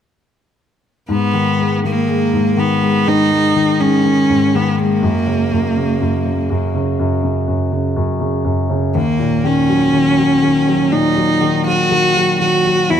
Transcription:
1.08 2.32 G#2 soft
1.08 1.79 B3 medium
1.33 1.82 D#3 soft
1.59 2.06 G#3 soft
1.84 2.55 D#3 soft
1.84 2.60 A#3 medium
2.08 2.80 G#3 soft
2.33 4.25 G#2 soft
2.57 3.05 D#3 soft
2.57 3.10 B3 medium
2.82 3.30 G#3 soft
3.07 3.54 D#3 soft
3.07 3.82 D#4 medium
3.31 3.78 G#3 soft
3.55 4.03 D#3 soft
3.80 4.76 G#3 soft
3.80 4.57 C#4 medium
4.04 4.53 D#3 soft
4.30 5.01 G#2 soft
4.54 5.01 D#3 soft
4.54 4.81 B3 medium
4.78 5.02 G#3 soft
4.78 6.75 A#3 medium
5.02 5.50 F#2 soft
5.27 5.75 C#3 soft
5.52 5.99 F#2 soft
5.76 6.24 C#3 soft
6.01 6.48 F#2 soft
6.26 6.73 C#3 soft
6.50 6.98 F#2 soft
6.74 7.22 C#3 soft
6.99 7.46 F#2 soft
7.23 7.70 C#3 soft
7.48 7.95 F#2 soft
7.72 8.19 C#3 soft
7.96 8.43 F#2 soft
8.20 8.68 C#3 soft
8.45 8.93 F#2 soft
8.70 8.94 C#3 soft
8.95 12.85 D#2 soft
8.95 9.47 A#3 medium
9.19 10.90 A#2 soft
9.44 9.92 D#3 soft
9.44 10.94 C#4 medium
9.68 10.17 F#3 soft
9.94 10.41 D#3 soft
10.18 10.66 F#3 soft
10.42 11.40 D#3 soft
10.67 11.15 F#3 soft
10.92 12.85 A#2 soft
10.92 11.66 D#4 medium
11.16 11.64 F#3 soft
11.41 11.89 D#3 soft
11.66 12.14 F#3 soft
11.66 12.36 F#4 medium
11.91 12.39 D#3 soft
12.15 12.64 F#3 soft
12.40 12.88 D#3 soft
12.40 12.92 F#4 medium
12.65 12.89 F#3 soft
12.89 12.99 E2 soft
12.89 12.99 E4 medium

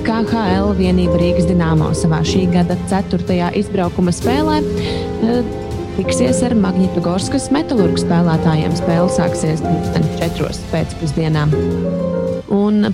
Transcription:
0.00 0.43 F2 soft
0.00 0.49 C#4 soft
0.00 0.49 D#4 soft
0.00 0.18 G#4 soft
0.00 0.18 C5 medium
0.18 0.47 G#4 soft
0.46 2.25 D#2 medium
0.46 1.05 A#4 medium
0.76 1.24 G#3 soft
1.05 1.53 D#4 soft
1.05 1.66 C5 medium
1.36 1.85 G#4 soft
1.66 2.17 D#4 soft
1.66 2.29 A#4 medium
1.97 2.26 G#4 soft
2.24 4.18 F2 soft
2.24 4.18 G#3 soft
2.24 4.19 C4 soft
2.24 3.60 G#4 soft
4.24 6.01 F2 soft
4.24 4.85 G#4 medium
4.56 5.04 G#3 soft
4.85 5.34 C4 soft
4.85 6.04 A#4 medium
5.17 5.64 F4 soft
5.46 5.93 C4 soft
5.76 6.22 F4 soft
6.04 7.76 F2 soft
6.04 7.50 C5 medium
6.35 6.81 G#3 soft
6.63 7.09 C4 soft
6.93 7.39 F4 soft
7.23 7.69 C4 soft
7.51 7.97 F4 soft
7.79 9.58 F2 medium
7.79 8.37 G#4 medium
8.08 8.54 G#3 soft
8.36 8.85 C4 soft
8.36 8.81 A#4 medium
8.67 9.17 F4 soft
8.81 8.97 C#5 medium
8.96 9.51 C4 soft
8.96 9.64 C5 medium
9.31 9.62 F4 soft
9.59 11.47 F2 soft
9.59 11.48 G#3 soft
9.59 11.48 C4 soft
9.63 11.49 F4 soft
9.63 11.22 F5 medium
11.52 12.42 F2 soft
11.52 11.68 G#4 medium
11.68 11.83 A#4 medium
11.84 12.32 G#3 soft
11.84 11.99 C#5 medium
11.99 12.14 C5 medium
12.13 12.42 C#4 soft
12.13 12.42 A#4 medium

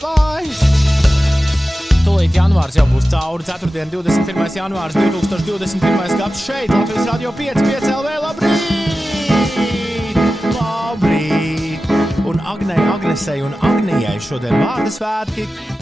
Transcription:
0.01 closed hi-hat soft
0.17 kick loud
0.17 closed hi-hat medium
0.45 closed hi-hat medium
0.60 0.99 C#2 medium
0.60 closed hi-hat medium
0.88 closed hi-hat medium
1.04 1.66 C#2 medium
1.04 kick loud
1.04 cross-stick loud
1.04 closed hi-hat medium
1.32 closed hi-hat soft
1.48 closed hi-hat medium
1.75 closed hi-hat soft
1.91 2.29 E2 loud
1.91 kick loud
1.91 closed hi-hat medium
2.18 closed hi-hat soft
2.34 2.59 E2 medium
2.34 closed hi-hat medium
2.62 closed hi-hat medium
2.78 3.16 B1 medium
2.78 kick loud
2.78 cross-stick loud
2.78 closed hi-hat medium
3.05 closed hi-hat soft
3.21 closed hi-hat medium
3.49 closed hi-hat soft
3.65 low conga medium
4.08 4.20 G#3 medium
4.08 4.20 C#4 medium
4.08 4.20 E4 medium
4.08 4.21 G#4 medium
4.08 low conga medium
4.36 4.42 G#3 soft
4.36 4.42 C#4 medium
4.36 4.41 E4 medium
4.36 4.41 G#4 medium
4.95 5.07 G#3 medium
4.95 5.07 C#4 medium
4.95 5.08 E4 medium
4.95 5.08 G#4 medium
5.23 high conga medium
5.39 low conga medium
5.66 high conga medium
5.82 5.94 G#3 medium
5.82 5.94 B3 medium
5.82 5.95 E4 medium
5.82 5.95 G#4 medium
5.82 low conga medium
6.09 6.15 G#3 soft
6.09 6.15 B3 medium
6.09 6.15 E4 medium
6.09 6.15 G#4 medium
6.26 high conga soft
6.69 6.81 G#3 medium
6.69 6.81 B3 medium
6.69 6.81 E4 medium
6.69 6.82 G#4 medium
6.69 high conga medium
6.69 low conga medium
6.96 7.02 G#3 soft
6.96 7.02 B3 medium
6.96 7.02 E4 medium
6.96 7.01 G#4 medium
7.13 low conga medium
7.55 7.67 G#3 medium
7.55 7.68 C#4 medium
7.55 7.68 E4 medium
7.55 7.68 G#4 medium
7.55 low conga medium
7.82 7.89 G#3 medium
7.82 7.89 C#4 medium
7.82 7.89 E4 medium
7.82 7.88 G#4 medium
8.41 8.54 G#3 medium
8.41 8.54 C#4 medium
8.41 8.55 E4 medium
8.41 8.55 G#4 medium
8.70 high conga medium
8.86 low conga medium
9.14 high conga medium
9.29 9.41 G#3 medium
9.29 9.41 B3 medium
9.29 9.42 E4 medium
9.29 9.42 G#4 medium
9.29 low conga medium
9.56 9.63 G#3 medium
9.56 9.62 B3 medium
9.56 9.62 E4 medium
9.56 9.62 G#4 medium
9.74 high conga soft
10.15 10.28 G#3 medium
10.15 10.28 B3 medium
10.15 10.28 E4 medium
10.15 10.29 G#4 medium
10.15 high conga medium
10.15 low conga medium
10.43 10.50 G#3 soft
10.43 10.49 B3 soft
10.43 10.49 E4 medium
10.43 10.49 G#4 medium
10.61 low conga medium
11.02 11.15 G#3 medium
11.02 11.15 C#4 medium
11.02 11.15 E4 medium
11.02 11.15 G#4 medium
11.02 low conga medium
11.30 11.37 G#3 medium
11.30 11.36 C#4 medium
11.30 11.36 E4 medium
11.30 11.36 G#4 medium
11.89 12.02 G#3 medium
11.89 12.02 C#4 medium
11.89 12.02 E4 medium
11.89 12.02 G#4 medium
12.18 high conga medium
12.34 low conga medium
12.61 high conga soft
12.76 12.89 G#3 medium
12.76 12.89 B3 medium
12.76 12.89 E4 medium
12.76 12.90 G#4 medium
12.76 low conga medium
13.04 13.10 G#3 medium
13.04 13.10 B3 medium
13.04 13.10 E4 medium
13.04 13.10 G#4 medium
13.21 high conga soft
13.62 13.75 G#3 medium
13.62 13.76 B3 medium
13.62 13.76 E4 medium
13.62 13.76 G#4 medium
13.62 high conga medium
13.62 low conga medium
13.91 13.97 G#3 soft
13.91 13.97 B3 medium
13.91 13.97 E4 medium
13.91 13.97 G#4 medium
14.08 low conga medium
14.50 14.62 G#3 medium
14.50 14.63 C#4 medium
14.50 14.63 E4 medium
14.50 14.63 G#4 medium
14.50 low conga medium
14.77 14.84 G#3 soft
14.77 14.84 C#4 medium
14.77 14.84 E4 medium
14.77 14.83 G#4 medium

